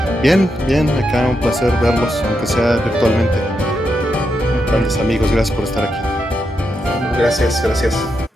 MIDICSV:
0, 0, Header, 1, 5, 480
1, 0, Start_track
1, 0, Key_signature, 1, "major"
1, 0, Tempo, 271616
1, 92, Time_signature, 4, 2, 24, 8
1, 14622, End_track
2, 0, Start_track
2, 0, Title_t, "Clarinet"
2, 0, Program_c, 0, 71
2, 82, Note_on_c, 0, 74, 79
2, 568, Note_off_c, 0, 74, 0
2, 1813, Note_on_c, 0, 80, 93
2, 2030, Note_on_c, 0, 79, 89
2, 2056, Note_off_c, 0, 80, 0
2, 2269, Note_off_c, 0, 79, 0
2, 2280, Note_on_c, 0, 70, 54
2, 2494, Note_on_c, 0, 74, 88
2, 2521, Note_off_c, 0, 70, 0
2, 2761, Note_on_c, 0, 77, 86
2, 2787, Note_off_c, 0, 74, 0
2, 2984, Note_on_c, 0, 79, 94
2, 3011, Note_off_c, 0, 77, 0
2, 3233, Note_off_c, 0, 79, 0
2, 3244, Note_on_c, 0, 77, 92
2, 3504, Note_on_c, 0, 75, 88
2, 3530, Note_off_c, 0, 77, 0
2, 3752, Note_on_c, 0, 74, 96
2, 3779, Note_off_c, 0, 75, 0
2, 3958, Note_on_c, 0, 72, 84
2, 3985, Note_off_c, 0, 74, 0
2, 4211, Note_off_c, 0, 72, 0
2, 4222, Note_on_c, 0, 64, 48
2, 4417, Note_on_c, 0, 67, 83
2, 4443, Note_off_c, 0, 64, 0
2, 4693, Note_off_c, 0, 67, 0
2, 4722, Note_on_c, 0, 71, 85
2, 4925, Note_on_c, 0, 72, 78
2, 4951, Note_off_c, 0, 71, 0
2, 5187, Note_off_c, 0, 72, 0
2, 5195, Note_on_c, 0, 74, 100
2, 5399, Note_on_c, 0, 73, 77
2, 5426, Note_off_c, 0, 74, 0
2, 5654, Note_off_c, 0, 73, 0
2, 5665, Note_on_c, 0, 72, 88
2, 5895, Note_on_c, 0, 71, 86
2, 5922, Note_off_c, 0, 72, 0
2, 6144, Note_off_c, 0, 71, 0
2, 6154, Note_on_c, 0, 62, 77
2, 6376, Note_on_c, 0, 66, 93
2, 6403, Note_off_c, 0, 62, 0
2, 6648, Note_on_c, 0, 69, 93
2, 6675, Note_off_c, 0, 66, 0
2, 6849, Note_on_c, 0, 71, 96
2, 6875, Note_off_c, 0, 69, 0
2, 7133, Note_on_c, 0, 69, 91
2, 7160, Note_off_c, 0, 71, 0
2, 7317, Note_on_c, 0, 66, 70
2, 7344, Note_off_c, 0, 69, 0
2, 7583, Note_off_c, 0, 66, 0
2, 7595, Note_on_c, 0, 69, 91
2, 7787, Note_on_c, 0, 71, 90
2, 7814, Note_off_c, 0, 69, 0
2, 9221, Note_off_c, 0, 71, 0
2, 10169, Note_on_c, 0, 77, 85
2, 10428, Note_off_c, 0, 77, 0
2, 10444, Note_on_c, 0, 79, 86
2, 10636, Note_off_c, 0, 79, 0
2, 10647, Note_on_c, 0, 79, 80
2, 10906, Note_off_c, 0, 79, 0
2, 10937, Note_on_c, 0, 76, 87
2, 11123, Note_off_c, 0, 76, 0
2, 12099, Note_on_c, 0, 77, 88
2, 12352, Note_off_c, 0, 77, 0
2, 12384, Note_on_c, 0, 79, 88
2, 12566, Note_off_c, 0, 79, 0
2, 12597, Note_on_c, 0, 79, 91
2, 12841, Note_off_c, 0, 79, 0
2, 12854, Note_on_c, 0, 74, 96
2, 12974, Note_off_c, 0, 74, 0
2, 13326, Note_on_c, 0, 79, 84
2, 13511, Note_on_c, 0, 76, 75
2, 13537, Note_off_c, 0, 79, 0
2, 13796, Note_off_c, 0, 76, 0
2, 14622, End_track
3, 0, Start_track
3, 0, Title_t, "Steel-string acoustic guitar"
3, 0, Program_c, 1, 25
3, 104, Note_on_c, 1, 50, 62
3, 113, Note_on_c, 1, 53, 66
3, 115, Note_on_c, 1, 58, 64
3, 121, Note_on_c, 1, 62, 68
3, 121, Note_on_c, 1, 68, 64
3, 424, Note_off_c, 1, 50, 0
3, 429, Note_off_c, 1, 53, 0
3, 430, Note_off_c, 1, 58, 0
3, 432, Note_off_c, 1, 62, 0
3, 432, Note_off_c, 1, 68, 0
3, 574, Note_on_c, 1, 50, 80
3, 574, Note_on_c, 1, 53, 77
3, 578, Note_on_c, 1, 58, 87
3, 583, Note_on_c, 1, 68, 89
3, 586, Note_on_c, 1, 62, 83
3, 755, Note_off_c, 1, 50, 0
3, 755, Note_off_c, 1, 53, 0
3, 757, Note_off_c, 1, 58, 0
3, 760, Note_off_c, 1, 68, 0
3, 761, Note_off_c, 1, 62, 0
3, 1042, Note_on_c, 1, 50, 61
3, 1055, Note_on_c, 1, 53, 61
3, 1055, Note_on_c, 1, 58, 64
3, 1062, Note_on_c, 1, 62, 69
3, 1070, Note_on_c, 1, 68, 65
3, 1286, Note_off_c, 1, 68, 0
3, 1307, Note_on_c, 1, 68, 53
3, 1312, Note_off_c, 1, 62, 0
3, 1314, Note_off_c, 1, 50, 0
3, 1320, Note_off_c, 1, 53, 0
3, 1320, Note_off_c, 1, 58, 0
3, 1334, Note_on_c, 1, 62, 51
3, 1351, Note_on_c, 1, 58, 41
3, 1515, Note_off_c, 1, 68, 0
3, 1529, Note_off_c, 1, 62, 0
3, 1532, Note_off_c, 1, 58, 0
3, 1535, Note_on_c, 1, 50, 81
3, 1545, Note_on_c, 1, 53, 87
3, 1549, Note_on_c, 1, 62, 93
3, 1553, Note_on_c, 1, 58, 90
3, 1555, Note_on_c, 1, 68, 83
3, 1716, Note_off_c, 1, 50, 0
3, 1722, Note_off_c, 1, 53, 0
3, 1724, Note_off_c, 1, 62, 0
3, 1725, Note_off_c, 1, 58, 0
3, 1727, Note_off_c, 1, 68, 0
3, 2007, Note_on_c, 1, 51, 62
3, 2022, Note_on_c, 1, 55, 55
3, 2028, Note_on_c, 1, 58, 62
3, 2028, Note_on_c, 1, 62, 59
3, 2038, Note_on_c, 1, 67, 68
3, 2337, Note_off_c, 1, 51, 0
3, 2345, Note_off_c, 1, 55, 0
3, 2347, Note_off_c, 1, 58, 0
3, 2347, Note_off_c, 1, 62, 0
3, 2352, Note_off_c, 1, 67, 0
3, 2500, Note_on_c, 1, 51, 76
3, 2511, Note_on_c, 1, 55, 81
3, 2521, Note_on_c, 1, 58, 80
3, 2532, Note_on_c, 1, 62, 89
3, 2534, Note_on_c, 1, 67, 86
3, 2680, Note_off_c, 1, 51, 0
3, 2685, Note_off_c, 1, 55, 0
3, 2691, Note_off_c, 1, 58, 0
3, 2696, Note_off_c, 1, 62, 0
3, 2697, Note_off_c, 1, 67, 0
3, 2963, Note_on_c, 1, 51, 69
3, 2981, Note_on_c, 1, 55, 73
3, 2987, Note_on_c, 1, 58, 69
3, 2989, Note_on_c, 1, 62, 76
3, 2992, Note_on_c, 1, 67, 68
3, 3235, Note_off_c, 1, 51, 0
3, 3239, Note_off_c, 1, 67, 0
3, 3244, Note_off_c, 1, 55, 0
3, 3247, Note_off_c, 1, 58, 0
3, 3248, Note_off_c, 1, 62, 0
3, 3260, Note_on_c, 1, 67, 54
3, 3278, Note_on_c, 1, 62, 49
3, 3295, Note_on_c, 1, 58, 47
3, 3453, Note_off_c, 1, 58, 0
3, 3453, Note_off_c, 1, 67, 0
3, 3462, Note_off_c, 1, 62, 0
3, 3462, Note_on_c, 1, 51, 86
3, 3474, Note_on_c, 1, 58, 94
3, 3475, Note_on_c, 1, 55, 84
3, 3482, Note_on_c, 1, 67, 86
3, 3486, Note_on_c, 1, 62, 83
3, 3641, Note_off_c, 1, 51, 0
3, 3647, Note_off_c, 1, 58, 0
3, 3648, Note_off_c, 1, 55, 0
3, 3651, Note_off_c, 1, 67, 0
3, 3653, Note_off_c, 1, 62, 0
3, 3948, Note_on_c, 1, 55, 60
3, 3950, Note_on_c, 1, 52, 61
3, 3962, Note_on_c, 1, 60, 65
3, 3966, Note_on_c, 1, 69, 69
3, 3973, Note_on_c, 1, 64, 65
3, 4268, Note_off_c, 1, 55, 0
3, 4269, Note_off_c, 1, 52, 0
3, 4275, Note_off_c, 1, 60, 0
3, 4278, Note_off_c, 1, 69, 0
3, 4281, Note_off_c, 1, 64, 0
3, 4403, Note_on_c, 1, 60, 86
3, 4406, Note_on_c, 1, 52, 89
3, 4407, Note_on_c, 1, 55, 85
3, 4407, Note_on_c, 1, 64, 85
3, 4416, Note_on_c, 1, 69, 86
3, 4592, Note_off_c, 1, 60, 0
3, 4593, Note_off_c, 1, 52, 0
3, 4594, Note_off_c, 1, 55, 0
3, 4594, Note_off_c, 1, 64, 0
3, 4599, Note_off_c, 1, 69, 0
3, 4896, Note_on_c, 1, 54, 69
3, 4897, Note_on_c, 1, 51, 67
3, 4897, Note_on_c, 1, 60, 67
3, 4906, Note_on_c, 1, 63, 74
3, 4919, Note_on_c, 1, 68, 74
3, 5139, Note_off_c, 1, 68, 0
3, 5154, Note_off_c, 1, 63, 0
3, 5160, Note_on_c, 1, 68, 60
3, 5162, Note_off_c, 1, 54, 0
3, 5163, Note_off_c, 1, 51, 0
3, 5163, Note_off_c, 1, 60, 0
3, 5175, Note_on_c, 1, 63, 50
3, 5198, Note_on_c, 1, 60, 49
3, 5363, Note_off_c, 1, 68, 0
3, 5371, Note_off_c, 1, 63, 0
3, 5383, Note_off_c, 1, 60, 0
3, 5387, Note_on_c, 1, 51, 85
3, 5391, Note_on_c, 1, 54, 96
3, 5404, Note_on_c, 1, 60, 83
3, 5410, Note_on_c, 1, 68, 87
3, 5411, Note_on_c, 1, 63, 92
3, 5564, Note_off_c, 1, 51, 0
3, 5566, Note_off_c, 1, 54, 0
3, 5572, Note_off_c, 1, 60, 0
3, 5575, Note_off_c, 1, 68, 0
3, 5576, Note_off_c, 1, 63, 0
3, 5866, Note_on_c, 1, 50, 59
3, 5873, Note_on_c, 1, 54, 62
3, 5876, Note_on_c, 1, 59, 62
3, 5882, Note_on_c, 1, 62, 70
3, 5888, Note_on_c, 1, 67, 77
3, 6187, Note_off_c, 1, 50, 0
3, 6191, Note_off_c, 1, 54, 0
3, 6192, Note_off_c, 1, 59, 0
3, 6195, Note_off_c, 1, 62, 0
3, 6198, Note_off_c, 1, 67, 0
3, 6346, Note_on_c, 1, 50, 83
3, 6352, Note_on_c, 1, 59, 90
3, 6360, Note_on_c, 1, 54, 89
3, 6365, Note_on_c, 1, 62, 84
3, 6380, Note_on_c, 1, 67, 102
3, 6523, Note_off_c, 1, 50, 0
3, 6526, Note_off_c, 1, 59, 0
3, 6530, Note_off_c, 1, 54, 0
3, 6533, Note_off_c, 1, 62, 0
3, 6540, Note_off_c, 1, 67, 0
3, 6809, Note_on_c, 1, 50, 67
3, 6822, Note_on_c, 1, 54, 74
3, 6827, Note_on_c, 1, 59, 64
3, 6835, Note_on_c, 1, 62, 76
3, 6844, Note_on_c, 1, 67, 67
3, 7052, Note_off_c, 1, 67, 0
3, 7070, Note_off_c, 1, 62, 0
3, 7073, Note_on_c, 1, 67, 66
3, 7078, Note_off_c, 1, 50, 0
3, 7085, Note_off_c, 1, 54, 0
3, 7087, Note_off_c, 1, 59, 0
3, 7091, Note_on_c, 1, 62, 55
3, 7108, Note_on_c, 1, 59, 50
3, 7279, Note_off_c, 1, 67, 0
3, 7281, Note_off_c, 1, 59, 0
3, 7288, Note_off_c, 1, 62, 0
3, 7302, Note_on_c, 1, 50, 89
3, 7302, Note_on_c, 1, 59, 89
3, 7306, Note_on_c, 1, 54, 90
3, 7310, Note_on_c, 1, 62, 90
3, 7315, Note_on_c, 1, 67, 98
3, 7481, Note_off_c, 1, 50, 0
3, 7481, Note_off_c, 1, 59, 0
3, 7483, Note_off_c, 1, 54, 0
3, 7485, Note_off_c, 1, 62, 0
3, 7488, Note_off_c, 1, 67, 0
3, 7766, Note_on_c, 1, 54, 72
3, 7767, Note_on_c, 1, 50, 67
3, 7777, Note_on_c, 1, 62, 71
3, 7784, Note_on_c, 1, 59, 64
3, 7786, Note_on_c, 1, 67, 66
3, 8096, Note_off_c, 1, 54, 0
3, 8097, Note_off_c, 1, 50, 0
3, 8102, Note_off_c, 1, 62, 0
3, 8105, Note_off_c, 1, 59, 0
3, 8106, Note_off_c, 1, 67, 0
3, 8253, Note_on_c, 1, 50, 93
3, 8264, Note_on_c, 1, 54, 90
3, 8267, Note_on_c, 1, 62, 93
3, 8268, Note_on_c, 1, 59, 91
3, 8273, Note_on_c, 1, 67, 88
3, 8436, Note_off_c, 1, 50, 0
3, 8442, Note_off_c, 1, 54, 0
3, 8443, Note_off_c, 1, 62, 0
3, 8444, Note_off_c, 1, 59, 0
3, 8446, Note_off_c, 1, 67, 0
3, 8732, Note_on_c, 1, 50, 66
3, 8743, Note_on_c, 1, 59, 72
3, 8744, Note_on_c, 1, 54, 70
3, 8748, Note_on_c, 1, 62, 81
3, 8752, Note_on_c, 1, 67, 73
3, 8998, Note_off_c, 1, 50, 0
3, 9001, Note_off_c, 1, 67, 0
3, 9004, Note_off_c, 1, 54, 0
3, 9004, Note_off_c, 1, 59, 0
3, 9006, Note_off_c, 1, 62, 0
3, 9023, Note_on_c, 1, 67, 62
3, 9049, Note_on_c, 1, 62, 56
3, 9060, Note_on_c, 1, 59, 47
3, 9213, Note_off_c, 1, 67, 0
3, 9226, Note_off_c, 1, 62, 0
3, 9232, Note_off_c, 1, 59, 0
3, 9236, Note_on_c, 1, 50, 86
3, 9242, Note_on_c, 1, 54, 89
3, 9251, Note_on_c, 1, 59, 95
3, 9254, Note_on_c, 1, 62, 92
3, 9263, Note_on_c, 1, 67, 90
3, 9407, Note_off_c, 1, 50, 0
3, 9410, Note_off_c, 1, 54, 0
3, 9414, Note_off_c, 1, 59, 0
3, 9416, Note_off_c, 1, 62, 0
3, 9420, Note_off_c, 1, 67, 0
3, 9717, Note_on_c, 1, 52, 60
3, 9718, Note_on_c, 1, 59, 69
3, 9726, Note_on_c, 1, 62, 70
3, 9737, Note_on_c, 1, 67, 64
3, 9945, Note_off_c, 1, 67, 0
3, 9966, Note_off_c, 1, 62, 0
3, 9966, Note_on_c, 1, 67, 62
3, 9971, Note_off_c, 1, 52, 0
3, 9971, Note_off_c, 1, 59, 0
3, 9988, Note_on_c, 1, 62, 52
3, 10004, Note_on_c, 1, 59, 46
3, 10164, Note_off_c, 1, 67, 0
3, 10175, Note_off_c, 1, 62, 0
3, 10183, Note_off_c, 1, 59, 0
3, 10210, Note_on_c, 1, 52, 74
3, 10215, Note_on_c, 1, 59, 83
3, 10221, Note_on_c, 1, 67, 89
3, 10226, Note_on_c, 1, 62, 91
3, 10373, Note_off_c, 1, 52, 0
3, 10376, Note_off_c, 1, 59, 0
3, 10379, Note_off_c, 1, 67, 0
3, 10381, Note_off_c, 1, 62, 0
3, 10660, Note_on_c, 1, 52, 61
3, 10676, Note_on_c, 1, 62, 63
3, 10679, Note_on_c, 1, 59, 64
3, 10681, Note_on_c, 1, 67, 71
3, 10982, Note_off_c, 1, 52, 0
3, 10990, Note_off_c, 1, 62, 0
3, 10991, Note_off_c, 1, 59, 0
3, 10992, Note_off_c, 1, 67, 0
3, 11138, Note_on_c, 1, 52, 74
3, 11152, Note_on_c, 1, 59, 83
3, 11154, Note_on_c, 1, 62, 94
3, 11155, Note_on_c, 1, 67, 90
3, 11317, Note_off_c, 1, 52, 0
3, 11324, Note_off_c, 1, 59, 0
3, 11324, Note_off_c, 1, 62, 0
3, 11325, Note_off_c, 1, 67, 0
3, 11629, Note_on_c, 1, 53, 66
3, 11635, Note_on_c, 1, 50, 60
3, 11643, Note_on_c, 1, 59, 72
3, 11648, Note_on_c, 1, 67, 68
3, 11649, Note_on_c, 1, 62, 63
3, 11883, Note_off_c, 1, 67, 0
3, 11885, Note_off_c, 1, 53, 0
3, 11888, Note_off_c, 1, 50, 0
3, 11892, Note_off_c, 1, 59, 0
3, 11895, Note_off_c, 1, 62, 0
3, 11904, Note_on_c, 1, 67, 58
3, 11934, Note_on_c, 1, 62, 54
3, 11939, Note_on_c, 1, 59, 46
3, 12092, Note_off_c, 1, 67, 0
3, 12096, Note_off_c, 1, 59, 0
3, 12107, Note_off_c, 1, 62, 0
3, 12112, Note_on_c, 1, 50, 82
3, 12117, Note_on_c, 1, 59, 86
3, 12122, Note_on_c, 1, 53, 84
3, 12129, Note_on_c, 1, 62, 83
3, 12140, Note_on_c, 1, 67, 90
3, 12283, Note_off_c, 1, 50, 0
3, 12286, Note_off_c, 1, 59, 0
3, 12288, Note_off_c, 1, 53, 0
3, 12292, Note_off_c, 1, 62, 0
3, 12297, Note_off_c, 1, 67, 0
3, 12603, Note_on_c, 1, 50, 65
3, 12614, Note_on_c, 1, 67, 72
3, 12618, Note_on_c, 1, 53, 61
3, 12623, Note_on_c, 1, 59, 70
3, 12627, Note_on_c, 1, 62, 62
3, 12912, Note_off_c, 1, 50, 0
3, 12917, Note_off_c, 1, 67, 0
3, 12919, Note_off_c, 1, 53, 0
3, 12922, Note_off_c, 1, 59, 0
3, 12924, Note_off_c, 1, 62, 0
3, 13047, Note_on_c, 1, 50, 86
3, 13055, Note_on_c, 1, 53, 94
3, 13057, Note_on_c, 1, 59, 86
3, 13068, Note_on_c, 1, 62, 89
3, 13071, Note_on_c, 1, 67, 90
3, 13230, Note_off_c, 1, 50, 0
3, 13234, Note_off_c, 1, 53, 0
3, 13235, Note_off_c, 1, 59, 0
3, 13240, Note_off_c, 1, 62, 0
3, 13242, Note_off_c, 1, 67, 0
3, 13504, Note_on_c, 1, 48, 60
3, 13526, Note_on_c, 1, 55, 59
3, 13529, Note_on_c, 1, 59, 68
3, 13535, Note_on_c, 1, 67, 71
3, 13536, Note_on_c, 1, 64, 66
3, 13767, Note_off_c, 1, 67, 0
3, 13773, Note_off_c, 1, 64, 0
3, 13782, Note_off_c, 1, 48, 0
3, 13788, Note_on_c, 1, 67, 59
3, 13793, Note_off_c, 1, 55, 0
3, 13794, Note_off_c, 1, 59, 0
3, 13795, Note_on_c, 1, 64, 51
3, 13819, Note_on_c, 1, 59, 51
3, 13985, Note_on_c, 1, 48, 80
3, 13988, Note_off_c, 1, 64, 0
3, 13988, Note_off_c, 1, 67, 0
3, 13993, Note_off_c, 1, 59, 0
3, 13998, Note_on_c, 1, 55, 85
3, 14009, Note_on_c, 1, 64, 89
3, 14010, Note_on_c, 1, 67, 88
3, 14014, Note_on_c, 1, 59, 82
3, 14179, Note_off_c, 1, 48, 0
3, 14185, Note_off_c, 1, 55, 0
3, 14191, Note_off_c, 1, 64, 0
3, 14191, Note_off_c, 1, 67, 0
3, 14193, Note_off_c, 1, 59, 0
3, 14463, Note_on_c, 1, 48, 67
3, 14466, Note_on_c, 1, 55, 61
3, 14473, Note_on_c, 1, 59, 77
3, 14479, Note_on_c, 1, 67, 70
3, 14481, Note_on_c, 1, 64, 68
3, 14622, Note_off_c, 1, 48, 0
3, 14622, Note_off_c, 1, 55, 0
3, 14622, Note_off_c, 1, 59, 0
3, 14622, Note_off_c, 1, 64, 0
3, 14622, Note_off_c, 1, 67, 0
3, 14622, End_track
4, 0, Start_track
4, 0, Title_t, "Upright bass"
4, 0, Program_c, 2, 32
4, 63, Note_on_c, 2, 34, 77
4, 532, Note_off_c, 2, 34, 0
4, 543, Note_on_c, 2, 34, 85
4, 1024, Note_off_c, 2, 34, 0
4, 1032, Note_on_c, 2, 29, 75
4, 1509, Note_off_c, 2, 29, 0
4, 1518, Note_on_c, 2, 32, 85
4, 1988, Note_off_c, 2, 32, 0
4, 1998, Note_on_c, 2, 31, 74
4, 2473, Note_off_c, 2, 31, 0
4, 2497, Note_on_c, 2, 38, 86
4, 2753, Note_off_c, 2, 38, 0
4, 2960, Note_on_c, 2, 39, 79
4, 3435, Note_off_c, 2, 39, 0
4, 3465, Note_on_c, 2, 38, 85
4, 3917, Note_off_c, 2, 38, 0
4, 3928, Note_on_c, 2, 45, 80
4, 4399, Note_off_c, 2, 45, 0
4, 4414, Note_on_c, 2, 42, 96
4, 4882, Note_off_c, 2, 42, 0
4, 4905, Note_on_c, 2, 44, 80
4, 5367, Note_off_c, 2, 44, 0
4, 5384, Note_on_c, 2, 41, 95
4, 5841, Note_off_c, 2, 41, 0
4, 5851, Note_on_c, 2, 43, 80
4, 6320, Note_off_c, 2, 43, 0
4, 6333, Note_on_c, 2, 42, 97
4, 6592, Note_off_c, 2, 42, 0
4, 6808, Note_on_c, 2, 38, 83
4, 7278, Note_off_c, 2, 38, 0
4, 7300, Note_on_c, 2, 36, 93
4, 7764, Note_off_c, 2, 36, 0
4, 7780, Note_on_c, 2, 35, 87
4, 8240, Note_off_c, 2, 35, 0
4, 8250, Note_on_c, 2, 33, 96
4, 8718, Note_off_c, 2, 33, 0
4, 8731, Note_on_c, 2, 31, 87
4, 8990, Note_off_c, 2, 31, 0
4, 9201, Note_on_c, 2, 30, 98
4, 9673, Note_off_c, 2, 30, 0
4, 9685, Note_on_c, 2, 28, 75
4, 10155, Note_off_c, 2, 28, 0
4, 10171, Note_on_c, 2, 40, 89
4, 10637, Note_off_c, 2, 40, 0
4, 10658, Note_on_c, 2, 38, 77
4, 10912, Note_off_c, 2, 38, 0
4, 11138, Note_on_c, 2, 42, 86
4, 11601, Note_off_c, 2, 42, 0
4, 11616, Note_on_c, 2, 43, 77
4, 12079, Note_off_c, 2, 43, 0
4, 12094, Note_on_c, 2, 41, 92
4, 12555, Note_off_c, 2, 41, 0
4, 12565, Note_on_c, 2, 40, 84
4, 13033, Note_off_c, 2, 40, 0
4, 13043, Note_on_c, 2, 38, 84
4, 13512, Note_off_c, 2, 38, 0
4, 13527, Note_on_c, 2, 36, 80
4, 13994, Note_off_c, 2, 36, 0
4, 14002, Note_on_c, 2, 35, 87
4, 14471, Note_off_c, 2, 35, 0
4, 14489, Note_on_c, 2, 31, 88
4, 14622, Note_off_c, 2, 31, 0
4, 14622, End_track
5, 0, Start_track
5, 0, Title_t, "Muted upright bass strokes"
5, 2770, Note_on_c, 9, 29, 37
5, 2946, Note_off_c, 9, 29, 0
5, 6617, Note_on_c, 9, 29, 39
5, 6794, Note_off_c, 9, 29, 0
5, 9000, Note_on_c, 9, 29, 38
5, 9176, Note_off_c, 9, 29, 0
5, 10922, Note_on_c, 9, 29, 37
5, 11099, Note_off_c, 9, 29, 0
5, 14622, End_track
0, 0, End_of_file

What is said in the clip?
Bien, bien, acá un placer verlos, aunque sea virtualmente. Grandes amigos, gracias por estar aquí. No, no, gracias, gracias.